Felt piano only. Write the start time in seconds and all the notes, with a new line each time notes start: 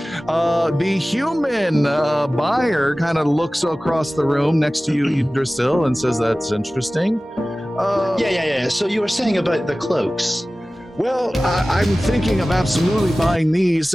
Already playing: A#1 A#2 D4 F4 A#4 D5
0.46 D4 F4 A#4 D5
0.69 D4 F4 A#4 D5
1.74 A#1 A#2
1.97 D4 F4 A#4 D5
2.33 D4 F4 A#4 D5
2.56 D4 F4 A#4 C5
3.14 F5
3.38 C5 G#5
3.62 F4 D5 A#5
3.85 D#2 D#3 D#4 G4 A#4 D#5
4.20 D#4 G4 A#4 D#5
4.44 D#4 G4 A#4 D#5
5.73 D#2 D#3 D#4 G4 A#4 D5
6.08 D#4 G4 A#4 F5
6.32 D#4 G4 A#4 D#5
7.37 A#1 A#2 D4 F4 A#4 D5
7.95 D4 F4 A#4 D5
8.19 D4 F4 A#4 D5
9.24 A#1 A#2
9.47 D4 F4 A#4 D5
9.82 D4 F4 A#4 D5
10.06 D4 F4 A#4 D5
11.34 C4 C5
12.04 G3 C4 D4 D#4 D5
12.28 C4 C5
12.98 D#4 D#5
13.21 G3 C4 D#4 D#5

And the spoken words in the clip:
Uh, the human uh, buyer kind of looks across the room next to you, Idrisil, and says, "That's interesting." Uh, yeah, yeah, yeah. So you were saying about the cloaks. Well, I, I'm thinking of absolutely buying these.